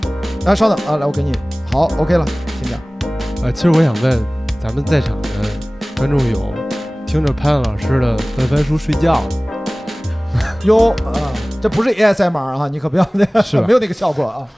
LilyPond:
<<
  \new Staff \with { instrumentName = "Upright piano" } { \time 4/4 \key c \minor \tempo 4 = 81 <g c' ees' bes'>8. <g c' ees' c''>4.~ <g c' ees' c''>16 <g c' ees' bes'>4. | <aes c' ees' bes'>8. <aes c' ees' c''>4.~ <aes c' ees' c''>16 <aes c' ees' bes'>4. | <aes c' ees' bes'>8. <aes c' ees' c''>4.~ <aes c' ees' c''>16 <aes c' ees' bes'>4. | <g c' ees' bes'>8. <g c' ees' c''>4.~ <g c' ees' c''>16 <g c' ees' bes'>4. | }
  \new Staff \with { instrumentName = "808-style bass" } { \clef bass \time 4/4 \key c \minor c,8 c,16 r8. ees,4 g,,16 c,8. bes,,16 r16 | aes,,8 aes,,16 r8. c,4 ees,16 aes,,8. ees,,16 r16 | aes,,8 aes,,16 r8. c,4 ees,16 aes,,16 ees,,16 ees,16 ees,,8 | c,8 c,16 r8. ees,4 g,,16 c,8. bes,,16 r16 | }
  \new DrumStaff \with { instrumentName = "Drums" } \drummode { \time 4/4 <hh bd>16 sn16 hh8 <hh sn>8 hh16 bd16 hh16 bd16 hh8 <hh sn>16 sn16 <hh sn>8 | <hh bd>16 sn16 hh8 <hh sn>16 sn16 hh8 <hh bd>16 hh16 hh16 bd16 <hh sn>16 sn16 hh16 sn16 | <hh bd>16 sn16 hh8 <hh sn>8 hh16 bd16 hh16 bd16 hh8 <hh sn>16 sn16 <hh sn>8 | <hh bd>16 sn16 hh8 <hh sn>16 sn16 hh8 <hh bd>16 hh16 hh16 bd16 <hh sn>16 sn16 hh16 sn16 | }
>>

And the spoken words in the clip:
啊，稍等啊，来我给你。好，OK 了，请讲。啊，其实我想问，咱们在场的观众有听着潘老师的乱翻书睡觉的？有啊，这不是 ASMR 啊，你可不要那个，是 没有那个效果啊。